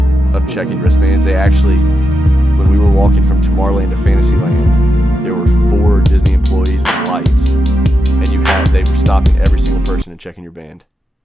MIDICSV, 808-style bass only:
0, 0, Header, 1, 2, 480
1, 0, Start_track
1, 0, Tempo, 400000
1, 1512, Time_signature, 4, 2, 24, 8
1, 12023, End_track
2, 0, Start_track
2, 0, Title_t, "808-style bass"
2, 0, Program_c, 0, 38
2, 0, Note_on_c, 0, 36, 112
2, 523, Note_off_c, 0, 36, 0
2, 1032, Note_on_c, 0, 36, 106
2, 1723, Note_off_c, 0, 36, 0
2, 1752, Note_on_c, 0, 36, 112
2, 2473, Note_on_c, 0, 39, 97
2, 2491, Note_off_c, 0, 36, 0
2, 2701, Note_off_c, 0, 39, 0
2, 2713, Note_on_c, 0, 36, 103
2, 3173, Note_off_c, 0, 36, 0
2, 3191, Note_on_c, 0, 36, 105
2, 3422, Note_off_c, 0, 36, 0
2, 3433, Note_on_c, 0, 34, 117
2, 3663, Note_off_c, 0, 34, 0
2, 3671, Note_on_c, 0, 34, 109
2, 4824, Note_off_c, 0, 34, 0
2, 4871, Note_on_c, 0, 34, 104
2, 5232, Note_on_c, 0, 53, 96
2, 5250, Note_off_c, 0, 34, 0
2, 5411, Note_on_c, 0, 34, 100
2, 5429, Note_off_c, 0, 53, 0
2, 5583, Note_off_c, 0, 34, 0
2, 5593, Note_on_c, 0, 34, 108
2, 6168, Note_off_c, 0, 34, 0
2, 6552, Note_on_c, 0, 34, 105
2, 6913, Note_on_c, 0, 38, 98
2, 6931, Note_off_c, 0, 34, 0
2, 7027, Note_off_c, 0, 38, 0
2, 7032, Note_on_c, 0, 34, 102
2, 7263, Note_off_c, 0, 34, 0
2, 7271, Note_on_c, 0, 36, 114
2, 7502, Note_off_c, 0, 36, 0
2, 7511, Note_on_c, 0, 36, 107
2, 8203, Note_off_c, 0, 36, 0
2, 8712, Note_on_c, 0, 36, 108
2, 9403, Note_off_c, 0, 36, 0
2, 9430, Note_on_c, 0, 36, 108
2, 10153, Note_on_c, 0, 39, 96
2, 10171, Note_off_c, 0, 36, 0
2, 10381, Note_off_c, 0, 39, 0
2, 10391, Note_on_c, 0, 36, 105
2, 10852, Note_off_c, 0, 36, 0
2, 10873, Note_on_c, 0, 36, 101
2, 11103, Note_off_c, 0, 36, 0
2, 11112, Note_on_c, 0, 29, 114
2, 11343, Note_off_c, 0, 29, 0
2, 11351, Note_on_c, 0, 29, 107
2, 12023, Note_off_c, 0, 29, 0
2, 12023, End_track
0, 0, End_of_file